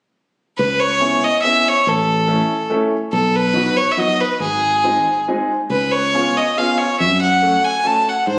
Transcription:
0.58 C#2 B4
0.80 C#5
1.00 B3 C#4 E4 G#4
1.24 D#5
1.42 B3 C#4 E4 G#4 E5
1.68 C#5
1.87 A1 A4
2.28 A3 C#4 E4 A4
2.70 A3 C#4 E4 A4
3.12 B1 A4
3.36 B4
3.54 F#3 B3 D#4 F#4
3.76 C#5
3.91 E5
3.97 F#3 B3 D#4 F#4 D#5
4.20 B4
4.40 G#1 G#4
4.84 G#3 C4 D#4 G#4
5.28 G#3 C4 D#4 G#4
5.70 C#2 B4
5.92 C#5
6.14 B3 C#4 F4 G#4
6.37 D#5
6.57 B3 C#4 F4 G#4 F5
6.78 C#5
6.99 F#2 E5
7.21 F#5
7.42 A3 C#4 F#4 A4
7.64 G#5
7.84 A3 C#4 F#4 A4 A5
8.09 F#5
8.27 G#2 C5

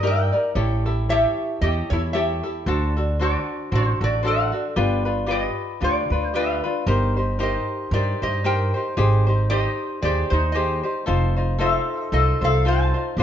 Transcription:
Already playing: G2
0.03 D#4 G4 A#4 D5
0.07 A#4 G5
0.32 D#4 A#4 D5
0.55 A1 E4 G4 A4 C#5
0.86 E4 G4 A4
1.09 E4 G4 A4 C#5 E5
1.61 E2 E4 G4 A4 C#5 D#5
1.90 E2 E4 G4 A4 C#5
2.13 E4 G4 A4 C#5 E5
2.43 E4 G4 A4
2.66 D2 D4 F#4 A4 C5
2.97 D4 F#4 A4
3.19 D4 F#4 A4 C5 D5
3.72 A1 D4 F#4 A4 C5
3.76 F#4
4.01 A1 D4 F#4 A4 D5
4.23 D4 F#4 A4 C5
4.28 F#5
4.52 D4 F#4 A4
4.76 G1 D4 F4 G4 B4
5.05 D4 F4 B4
5.26 F4 G4 B4
5.31 G4 D#5
5.81 D2 D4 F4 G4 B4 D5
6.10 D2 D4 F4 B4
6.34 D4 F4 G4 B4 F5
6.64 D4 F4 B4
6.87 G1 D#4 G4 A#4 C5
7.17 D#4 G4 C5
7.39 D#4 G4 A#4 C5
7.43 D#5
7.91 G2 D#4 G4 A#4 C5 D5
8.22 G2 D#4 G4 C5 D#5
8.44 D#4 G4 A#4 C5 G5
8.74 D#4 G4 C5
8.97 G#1 D#4 G4 G#4 C5
9.27 D#4 G4 C5
9.50 D#4 G4 C5 D#5
10.02 D#2 D#4 G4 G#4 C5 D5
10.30 D#2 D#4 G4 C5
10.52 D#4 G4 G#4 C5 D#5
10.83 D#4 G4 C5
11.06 F1 D#4 F4 A4 C5
11.36 D#4 F4 C5
11.58 D#4 F4 A4 C5 F5
12.03 D#5
12.12 C2 D#4 F4 A4 C5 D#5
12.41 C2 D#4 F4 A4 C5 F5
12.65 D#4 F4 A4 C5 A5
12.94 D#4 F4 C5
13.17 G1 D4 G4

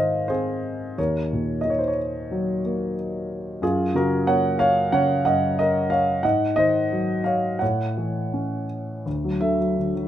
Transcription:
Already playing: G#2 D#3 C5 D#5 F5
0.28 C4 G#4 C5
0.98 D#2 A#4 C#5
1.33 A#2
1.61 D#5
1.65 D#3
1.70 C#5
1.79 C5
1.88 C#5
2.31 F#3
2.65 A#3
3.62 F#2 F4 G#4
3.94 C#3 F#4 A#4
4.27 A#3 C#5 F#5
4.59 C#5 F5
4.92 C#3 C#5 F#5
5.25 F#2 D#5 F#5
5.59 A#4 D#5
5.90 C#5 F5
6.23 G#2 D#5 F#5
6.56 D#3 C5 D#5
6.92 F#3
7.24 C#5 F5
7.59 A2 C#5 F#5
7.97 E3
8.33 C#4
9.06 D2
9.24 F#3
9.41 D3 A4 E5
9.60 F#3
9.77 D3
9.95 F#3

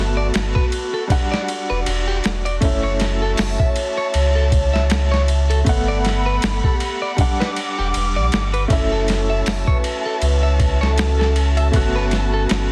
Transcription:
Already playing: G1 A3 B3 F#4 B4 A5
0.17 D5
0.34 G1, snare, ride
0.55 F#4 B4, kick
0.72 ride
0.94 A4
1.07 G3 D4 D5, kick, ride
1.12 F#5
1.32 D5, snare
1.48 ride
1.70 E1 B4
1.86 E1, ride
2.08 G4
2.24 E1, snare, ride
2.45 D5, ride
2.61 F#1 A3 C#4 C#5 E5 A5, kick, ride
2.65 E4
2.83 C#5
3.00 snare, ride
3.22 A4
3.37 F#1, snare, open hi-hat
3.59 C#5 E5, kick
3.76 ride
3.97 C#5
4.14 C#2 C#5, ride
4.35 A4
4.52 kick, ride
4.74 C#5 E5, snare
4.90 snare, ride
5.12 C#5, snare
5.28 ride
5.50 A4, ride
5.64 G1 A3 B3 A4 F#5 B5, kick, ride
5.69 F#5
5.88 D5
6.05 snare, ride
6.26 B4
6.42 G1, snare, ride
6.64 G4 A4, kick
6.80 ride
7.02 D5
7.16 G3 D4 D6, kick, ride
7.21 F#5
7.40 B4, snare
7.56 ride
7.79 E1 G4
7.94 E1, ride
8.16 B1 D5
8.32 G1, snare, ride
8.54 B4, ride
8.68 F#1 A3 C#4 F#4 A4 E5 A5, kick, ride
8.72 E4
8.92 A4
9.08 snare, ride
9.30 E5
9.46 F#1, snare, open hi-hat
9.67 B4 C#5, kick
9.84 ride
10.06 A4
10.22 C#2 B4, ride
10.43 E5
10.60 kick, ride
10.81 A4 C#5, snare
10.97 snare, ride
11.19 A4, snare
11.36 ride
11.57 E5, ride
11.71 G1 A3 B3 B4, kick, ride
11.76 F#4
11.96 B4
12.11 snare, ride
12.34 A4
12.49 G1, snare, ride

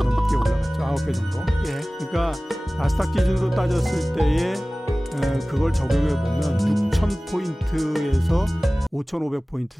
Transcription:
Already playing: G#1 C#3 G#3 B3 B4 F#6
0.11 E4
0.29 closed hi-hat, shaker
0.45 D#2 D#3 A#4 C#5, kick, closed hi-hat, shaker
0.63 shaker
0.79 C#4
0.96 closed hi-hat, shaker
1.13 F#2 D#4, closed hi-hat, shaker
1.32 shaker
1.47 D#2 A#4, kick, cross-stick
1.65 closed hi-hat, shaker
1.67 closed hi-hat
1.70 closed hi-hat
1.73 closed hi-hat
1.76 closed hi-hat
1.79 F#3, closed hi-hat
1.82 closed hi-hat, shaker
2.00 shaker
2.16 D#4, kick
2.33 closed hi-hat, shaker
2.50 A#4, cross-stick, closed hi-hat, shaker
2.67 D#2, shaker
2.84 D#4, kick
3.02 closed hi-hat, shaker
3.17 B1 B2 A#4 C#5, kick, closed hi-hat, shaker
3.36 shaker
3.52 B3 C#5
3.71 shaker
3.75 closed hi-hat, shaker
3.79 shaker
3.84 D#2 D#4 F#5, closed hi-hat, shaker
3.88 shaker
3.92 shaker
3.96 shaker
4.00 shaker
4.20 B1 A#4 G#5, kick
4.38 closed hi-hat, shaker
4.55 F#3, closed hi-hat, shaker
4.88 D#4 G#4, kick
5.06 closed hi-hat
5.12 closed hi-hat
5.18 closed hi-hat
5.22 B1 A#4 C#5, cross-stick, closed hi-hat, shaker
5.29 closed hi-hat
5.35 closed hi-hat
5.41 shaker
5.56 F#1 D#4, kick
5.74 D#2, closed hi-hat, shaker
5.90 E2 E3 G#4 C#5, kick, closed hi-hat, shaker
6.09 shaker
6.25 B3
6.42 closed hi-hat, shaker
6.59 G#2 D#4, closed hi-hat, shaker
6.76 shaker
6.93 E2 G#4, kick, cross-stick
7.10 closed hi-hat, shaker
7.27 G#3, closed hi-hat, shaker
7.45 shaker
7.61 D#4, kick
7.78 closed hi-hat, shaker
7.95 G#4, cross-stick, closed hi-hat, shaker
8.12 E2, shaker
8.29 D#4, kick
8.47 closed hi-hat, shaker
8.63 C#2 C#3 B4 C#5, kick, closed hi-hat, shaker
8.81 shaker

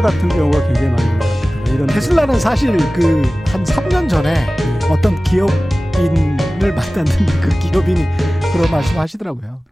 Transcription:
Already playing: F3 D#4 G#4 A#4
0.07 F1 C#4, snare, closed hi-hat
0.29 F1 G#4 C5, kick, closed hi-hat
0.52 F1 D#4 C#5, kick, closed hi-hat
0.75 F1 G#4 D#5, kick, closed hi-hat
0.97 F1 D#4 A#4, snare, closed hi-hat
1.20 F#1 G#4 C5, open hi-hat
1.43 G#1 G#3, kick, closed hi-hat
1.66 G#1 D#4, kick, closed hi-hat
1.88 G#1 C4 D#5, snare, closed hi-hat
2.11 C2 A#4, kick, closed hi-hat
2.33 G#1 D#4 C5, kick, closed hi-hat
2.56 G#1 A#4, kick, closed hi-hat
2.68 D#5
2.78 A#1 D#4 A#4, snare, closed hi-hat
3.01 F#1 A#4 C5, closed hi-hat
3.24 G#1 G#3, kick, closed hi-hat
3.46 G#1 D#4, kick, closed hi-hat
3.68 G#1 C4 D#5, snare, closed hi-hat
3.75 C#5
3.85 D#5
3.91 C2 A#4, kick, closed hi-hat
4.14 G#1 C#4 C5, kick, closed hi-hat
4.24 D#4
4.35 G#1 A#4, kick, closed hi-hat
4.48 D#5
4.58 A#1 D#4 G#4, snare, closed hi-hat
4.80 F1 A#4, closed hi-hat
5.03 F#1 F#3, kick, closed hi-hat
5.26 F#1 F#4, kick, closed hi-hat
5.48 F#1 C#4 C5, snare, closed hi-hat
5.71 G#1 G#4, kick, closed hi-hat
5.93 F#1 F#4 C#5, kick, closed hi-hat
6.16 F#1 G#4, kick, closed hi-hat
6.38 G#1 F#4 C#5, snare, closed hi-hat
6.60 F1 F3 D#5, kick, closed hi-hat
6.83 F3, closed hi-hat
7.06 F1 C#4, closed hi-hat
7.18 D#4
7.28 F1 C#4, snare, closed hi-hat
7.51 F1 G#4, kick, closed hi-hat
7.73 F1 D#4, kick, closed hi-hat
7.96 F1 G#4, kick, closed hi-hat
8.19 F1 D#4 G#4, snare, closed hi-hat
8.41 F#1 G#4 A#4, open hi-hat
8.63 G#1 G#3 C4 D#4 A#4, kick, closed hi-hat
8.86 G#1 C4 D#4 A#4, kick, closed hi-hat

